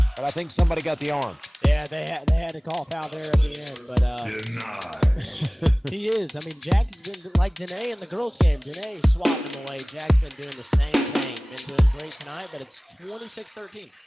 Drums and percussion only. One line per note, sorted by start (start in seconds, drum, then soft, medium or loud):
0.17 closed hi-hat soft
0.28 shaker medium
0.38 closed hi-hat medium
0.59 kick medium
0.59 closed hi-hat soft
0.80 closed hi-hat medium
1.01 closed hi-hat soft
1.05 closed hi-hat medium
1.08 closed hi-hat medium
1.22 closed hi-hat medium
1.43 closed hi-hat soft
1.43 shaker medium
1.55 closed hi-hat soft
1.65 kick loud
1.65 closed hi-hat medium
1.86 closed hi-hat soft
2.07 closed hi-hat medium
2.28 kick medium
2.28 closed hi-hat soft
2.49 closed hi-hat medium
2.70 closed hi-hat soft
2.74 closed hi-hat medium
2.77 closed hi-hat medium
2.91 closed hi-hat medium
3.03 shaker soft
3.12 closed hi-hat soft
3.24 shaker medium
3.33 kick loud
3.33 closed hi-hat medium
3.55 closed hi-hat soft
3.66 shaker medium
3.76 closed hi-hat medium
3.97 kick medium
3.97 closed hi-hat soft
4.18 closed hi-hat medium
4.39 closed hi-hat soft
4.43 closed hi-hat medium
4.46 closed hi-hat medium
4.60 closed hi-hat medium
4.82 closed hi-hat soft
4.82 shaker medium
4.93 closed hi-hat soft
5.03 kick loud
5.03 closed hi-hat medium
5.24 closed hi-hat soft
5.45 closed hi-hat medium
5.66 kick medium
5.66 closed hi-hat soft
5.87 closed hi-hat medium
6.08 closed hi-hat soft
6.12 closed hi-hat medium
6.15 closed hi-hat medium
6.29 closed hi-hat medium
6.41 shaker soft
6.51 closed hi-hat soft
6.62 shaker medium
6.72 kick loud
6.72 closed hi-hat medium
6.93 closed hi-hat soft
7.04 shaker medium
7.14 closed hi-hat medium
7.35 kick medium
7.35 closed hi-hat soft
7.56 closed hi-hat medium
7.68 shaker medium
7.77 closed hi-hat soft
7.81 closed hi-hat medium
7.84 closed hi-hat medium
8.41 kick loud
8.41 closed hi-hat medium
8.62 closed hi-hat medium
8.73 shaker medium
8.83 closed hi-hat medium
9.04 kick medium
9.04 closed hi-hat medium
9.25 snare loud
9.25 closed hi-hat medium
9.46 closed hi-hat medium
9.50 closed hi-hat medium
9.53 closed hi-hat medium
9.67 closed hi-hat medium
9.79 shaker medium
9.88 closed hi-hat medium
10.00 shaker medium
10.10 kick loud
10.10 closed hi-hat medium
10.31 closed hi-hat medium
10.42 shaker medium
10.52 closed hi-hat medium
10.73 kick medium
10.73 closed hi-hat medium
10.94 snare loud
10.94 closed hi-hat medium
11.06 shaker medium
11.15 snare medium
11.15 closed hi-hat medium
11.19 closed hi-hat medium
11.22 closed hi-hat medium
11.37 closed hi-hat medium
11.58 closed hi-hat medium
11.58 shaker medium
11.69 closed hi-hat soft
11.79 kick loud
11.79 closed hi-hat medium
12.00 closed hi-hat medium
12.11 shaker medium
12.21 closed hi-hat medium